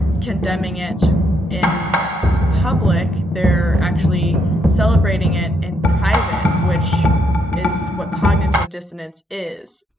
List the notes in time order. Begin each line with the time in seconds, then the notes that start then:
0.30 taiko high
0.43 taiko high
0.61 taiko high
0.90 taiko high
1.02 taiko, taiko low-mid, taiko mid, taiko high
1.51 taiko high
1.63 taiko rim, taiko high
1.94 taiko rim
2.23 taiko, taiko low-mid, taiko mid, taiko high
2.41 taiko low-mid, taiko mid
2.54 taiko low-mid, taiko mid
2.72 taiko low-mid, taiko mid, taiko high
2.84 taiko low-mid, taiko mid, taiko high
3.02 taiko high
3.32 taiko high
3.44 taiko, taiko low-mid, taiko mid, taiko high
3.74 taiko low-mid, taiko mid
3.92 taiko high
4.04 taiko low-mid, taiko mid, taiko high
4.22 taiko low-mid, taiko mid
4.34 taiko low-mid, taiko mid
4.52 taiko high
4.64 taiko, taiko low-mid, taiko mid, taiko high
4.82 taiko low-mid, taiko mid
4.94 taiko low-mid, taiko mid
5.13 taiko high
5.25 taiko low-mid, taiko mid, taiko high
5.72 taiko high
5.84 taiko, taiko low-mid, taiko mid, taiko high, high woodblock
6.14 taiko rim, high woodblock
6.33 taiko high, high woodblock
6.44 taiko low-mid, taiko mid, taiko high, high woodblock
6.63 taiko low-mid, taiko mid
6.74 taiko low-mid, taiko mid, high woodblock
6.92 taiko low-mid, taiko mid, taiko high, high woodblock
7.04 taiko, taiko low-mid, taiko mid, taiko high, high woodblock
7.35 high woodblock
7.52 taiko high, high woodblock
7.64 taiko high, high woodblock
7.82 taiko high
8.12 taiko high, high woodblock
8.24 taiko, taiko low-mid, taiko mid, taiko high, high woodblock
8.54 taiko rim